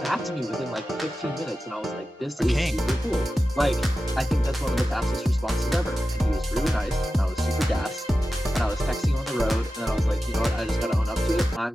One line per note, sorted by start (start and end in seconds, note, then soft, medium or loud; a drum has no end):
0.00 1.95 D#4 medium
0.00 0.30 F#4 medium
0.00 0.93 C5 medium
0.00 1.95 F5 medium
0.00 1.95 F6 medium
0.06 clap loud
0.06 tambourine medium
0.19 0.28 F3 medium
0.19 0.28 D#4 medium
0.19 0.28 F#4 medium
0.19 0.28 A#4 medium
0.19 0.28 C5 medium
0.19 tambourine soft
0.39 1.95 D5 medium
0.39 tambourine medium
0.44 1.95 A4 medium
0.53 0.68 F3 medium
0.53 0.68 D#4 medium
0.53 0.68 F4 medium
0.53 0.68 G4 medium
0.53 0.68 A4 medium
0.53 0.68 D5 loud
0.53 tambourine medium
0.66 tambourine soft
0.77 clap medium
0.89 1.03 F3 medium
0.89 1.03 D#4 medium
0.89 1.03 F4 medium
0.89 1.03 G4 medium
0.89 1.03 A4 medium
0.89 1.03 D5 medium
0.89 tambourine medium
0.93 1.95 G5 medium
0.98 1.95 F5 medium
0.98 clap loud
0.98 tambourine soft
1.13 tambourine soft
1.24 1.39 F3 medium
1.24 1.39 D#4 medium
1.24 1.39 F4 medium
1.24 1.39 G4 medium
1.24 1.39 A4 medium
1.24 1.39 D5 medium
1.37 tambourine medium
1.48 tambourine medium
1.60 tambourine soft
1.84 1.95 F3 medium
1.84 1.95 D#4 medium
1.84 1.95 F4 medium
1.84 1.95 G4 medium
1.84 1.95 A4 medium
1.84 1.95 C5 medium
1.84 tambourine medium
2.42 2.76 A#1 loud
2.42 2.57 A#2 medium
2.42 2.57 D4 medium
2.42 2.57 A4 medium
2.42 2.57 A#4 medium
2.42 2.57 C5 loud
2.42 11.57 C5 medium
2.42 11.57 C6 medium
2.42 kick loud
2.42 closed hi-hat medium
2.42 tambourine medium
2.42 crash loud
2.55 tambourine soft
2.66 closed hi-hat medium
2.66 open hi-hat loud
2.78 3.11 A#1 medium
2.78 2.92 A#2 loud
2.78 2.92 D4 medium
2.78 2.92 A4 medium
2.78 2.92 A#4 medium
2.78 2.92 C5 loud
2.78 closed hi-hat medium
2.78 tambourine medium
2.89 kick loud
2.89 snare loud
2.89 clap loud
2.89 closed hi-hat medium
2.89 tambourine medium
3.02 snare medium
3.02 tambourine soft
3.13 3.26 A#1 medium
3.13 3.28 A#2 medium
3.13 3.28 D4 medium
3.13 3.28 A4 medium
3.13 3.28 A#4 medium
3.13 3.28 C5 loud
3.13 closed hi-hat medium
3.13 open hi-hat medium
3.26 closed hi-hat medium
3.26 tambourine medium
3.37 kick loud
3.37 closed hi-hat medium
3.37 tambourine medium
3.49 tambourine soft
3.60 3.94 A#1 medium
3.60 3.84 A#2 medium
3.60 3.84 D4 medium
3.60 3.84 A4 medium
3.60 3.84 A#4 medium
3.60 3.83 C5 medium
3.60 closed hi-hat medium
3.60 open hi-hat loud
3.73 snare soft
3.73 closed hi-hat medium
3.73 tambourine medium
3.84 kick loud
3.84 snare loud
3.84 clap loud
3.84 closed hi-hat medium
3.84 tambourine medium
3.96 4.29 A#1 medium
3.96 4.10 A#2 medium
3.96 4.10 D4 medium
3.96 4.10 A4 medium
3.96 4.10 A#4 medium
3.96 4.10 C5 medium
3.96 tambourine soft
4.07 snare loud
4.07 closed hi-hat medium
4.07 open hi-hat medium
4.20 closed hi-hat medium
4.20 tambourine medium
4.31 4.65 A#1 loud
4.31 4.46 A#2 medium
4.31 4.46 D4 medium
4.31 4.46 A4 medium
4.31 4.46 A#4 medium
4.31 4.46 C5 loud
4.31 kick loud
4.31 closed hi-hat medium
4.31 tambourine medium
4.43 snare loud
4.43 closed hi-hat medium
4.43 tambourine soft
4.55 clap medium
4.55 open hi-hat loud
4.67 5.00 A#1 medium
4.67 4.81 A#2 loud
4.67 4.81 D4 medium
4.67 4.81 A4 medium
4.67 4.81 A#4 medium
4.67 4.81 C5 loud
4.67 closed hi-hat medium
4.67 tambourine medium
4.78 kick loud
4.78 snare loud
4.78 clap loud
4.78 closed hi-hat medium
4.78 tambourine medium
4.91 tambourine soft
5.02 5.15 A#1 loud
5.02 5.17 A#2 medium
5.02 5.17 D4 medium
5.02 5.17 A4 medium
5.02 5.17 A#4 medium
5.02 5.17 C5 medium
5.02 open hi-hat medium
5.14 closed hi-hat medium
5.14 tambourine medium
5.26 kick loud
5.26 closed hi-hat medium
5.26 tambourine medium
5.38 tambourine soft
5.49 5.83 A#1 medium
5.49 5.73 A#2 medium
5.49 5.73 D4 medium
5.49 5.73 A4 medium
5.49 5.73 A#4 medium
5.49 5.73 C5 medium
5.49 snare soft
5.49 clap medium
5.49 closed hi-hat medium
5.49 open hi-hat loud
5.62 closed hi-hat medium
5.62 tambourine medium
5.73 kick loud
5.73 snare loud
5.73 clap loud
5.73 closed hi-hat medium
5.73 tambourine medium
5.85 6.18 A#1 loud
5.85 5.99 A#2 medium
5.85 5.99 D4 medium
5.85 5.99 A4 medium
5.85 5.99 A#4 medium
5.85 5.99 C5 medium
5.85 snare soft
5.85 tambourine soft
5.96 closed hi-hat medium
5.96 open hi-hat loud
6.09 snare soft
6.09 closed hi-hat medium
6.09 tambourine medium
6.20 6.54 D#1 loud
6.20 6.35 D#3 medium
6.20 6.35 D#4 medium
6.20 6.35 F#4 medium
6.20 6.35 A#4 medium
6.20 6.35 C5 loud
6.20 kick loud
6.20 closed hi-hat medium
6.20 tambourine medium
6.33 tambourine soft
6.44 closed hi-hat medium
6.44 open hi-hat loud
6.56 6.89 D#1 loud
6.56 6.70 D#3 loud
6.56 6.70 D#4 medium
6.56 6.70 F#4 medium
6.56 6.70 A#4 medium
6.56 6.70 C5 loud
6.56 closed hi-hat medium
6.56 tambourine medium
6.67 kick loud
6.67 snare loud
6.67 clap loud
6.67 closed hi-hat medium
6.67 tambourine medium
6.80 snare medium
6.80 tambourine soft
6.91 7.04 D#1 loud
6.91 7.06 D#3 medium
6.91 7.06 D#4 medium
6.91 7.06 F#4 medium
6.91 7.06 A#4 medium
6.91 7.06 C5 loud
6.91 closed hi-hat medium
6.91 open hi-hat loud
7.04 closed hi-hat medium
7.04 tambourine medium
7.14 kick loud
7.14 closed hi-hat medium
7.14 tambourine medium
7.27 tambourine soft
7.38 7.72 D#2 loud
7.38 7.61 D#3 medium
7.38 7.61 D#4 medium
7.38 7.61 F#4 medium
7.38 7.61 A#4 medium
7.38 7.61 C5 medium
7.38 closed hi-hat medium
7.38 open hi-hat loud
7.51 snare soft
7.51 closed hi-hat medium
7.51 tambourine medium
7.62 kick loud
7.62 snare loud
7.62 clap loud
7.62 closed hi-hat medium
7.62 tambourine medium
7.74 7.82 D#2 medium
7.74 7.84 F3 medium
7.74 7.84 D#4 medium
7.74 7.84 F#4 medium
7.74 7.84 A#4 medium
7.74 7.84 C5 medium
7.74 tambourine soft
7.86 closed hi-hat medium
7.86 open hi-hat medium
7.98 closed hi-hat medium
7.98 tambourine medium
8.09 8.43 F1 loud
8.09 8.24 F3 medium
8.09 8.24 D#4 medium
8.09 8.24 G4 medium
8.09 8.24 A4 medium
8.09 8.24 D5 loud
8.09 kick loud
8.09 closed hi-hat medium
8.09 tambourine medium
8.21 snare medium
8.21 tambourine soft
8.32 snare loud
8.32 clap medium
8.32 closed hi-hat medium
8.32 open hi-hat loud
8.45 8.78 F1 loud
8.45 8.59 F3 medium
8.45 8.59 D#4 medium
8.45 8.59 G4 medium
8.45 8.59 A4 medium
8.45 8.59 D5 loud
8.45 snare loud
8.45 closed hi-hat medium
8.45 tambourine medium
8.56 kick loud
8.56 snare loud
8.56 clap loud
8.56 closed hi-hat soft
8.56 tambourine medium
8.69 snare loud
8.69 closed hi-hat medium
8.69 tambourine soft
8.80 8.93 F1 loud
8.80 8.95 F3 medium
8.80 8.95 D#4 medium
8.80 8.95 G4 medium
8.80 8.95 A4 medium
8.80 8.95 D5 loud
8.80 open hi-hat loud
8.80 open hi-hat medium
8.93 closed hi-hat medium
8.93 tambourine medium
9.04 kick loud
9.04 closed hi-hat medium
9.04 tambourine medium
9.16 tambourine soft
9.27 snare soft
9.27 clap medium
9.27 closed hi-hat medium
9.27 open hi-hat loud
9.40 9.51 F1 loud
9.40 9.54 F3 loud
9.40 9.54 D#4 medium
9.40 9.54 G4 medium
9.40 9.54 A4 medium
9.40 9.54 C5 loud
9.40 closed hi-hat medium
9.40 tambourine medium
9.51 kick loud
9.51 snare loud
9.51 clap loud
9.51 closed hi-hat medium
9.51 tambourine medium
9.63 snare medium
9.63 tambourine soft
9.75 closed hi-hat medium
9.75 open hi-hat loud
9.87 9.96 F1 medium
9.87 9.96 D#4 medium
9.87 9.96 G4 medium
9.87 9.96 A4 medium
9.87 9.96 D5 medium
9.87 snare soft
9.87 closed hi-hat medium
9.87 tambourine medium
9.98 10.32 A#1 loud
9.98 10.13 A#2 loud
9.98 10.13 D4 medium
9.98 10.13 A4 medium
9.98 10.13 A#4 medium
9.98 10.13 C5 loud
9.98 kick loud
9.98 closed hi-hat medium
9.98 tambourine medium
10.11 tambourine soft
10.22 closed hi-hat medium
10.22 open hi-hat loud
10.34 10.67 A#1 loud
10.34 10.48 A#2 medium
10.34 10.48 D4 medium
10.34 10.48 A4 medium
10.34 10.48 A#4 medium
10.34 10.48 C5 loud
10.34 closed hi-hat medium
10.34 tambourine medium
10.45 kick loud
10.45 snare loud
10.45 clap loud
10.45 closed hi-hat soft
10.45 closed hi-hat medium
10.45 tambourine medium
10.58 snare medium
10.58 tambourine soft
10.69 10.82 A#1 medium
10.69 10.84 A#2 medium
10.69 10.84 D4 medium
10.69 10.84 A4 medium
10.69 10.84 A#4 medium
10.69 10.84 C5 loud
10.69 closed hi-hat medium
10.69 open hi-hat medium
10.81 closed hi-hat medium
10.81 tambourine medium
10.92 kick loud
10.92 closed hi-hat medium
10.92 closed hi-hat soft
10.92 tambourine medium
11.05 tambourine soft
11.16 11.50 A#1 medium
11.16 11.39 A#2 medium
11.16 11.40 D4 medium
11.16 11.39 A4 medium
11.16 11.39 A#4 medium
11.16 11.39 C5 loud
11.16 closed hi-hat medium
11.16 open hi-hat loud
11.29 snare medium
11.29 closed hi-hat medium
11.29 tambourine medium
11.40 kick loud
11.40 snare loud
11.40 clap loud
11.40 closed hi-hat medium
11.40 tambourine medium
11.52 11.57 A#1 medium
11.52 11.57 A#2 medium
11.52 11.57 D4 medium
11.52 11.57 A4 medium
11.52 11.57 A#4 medium
11.52 11.57 C5 medium
11.52 tambourine soft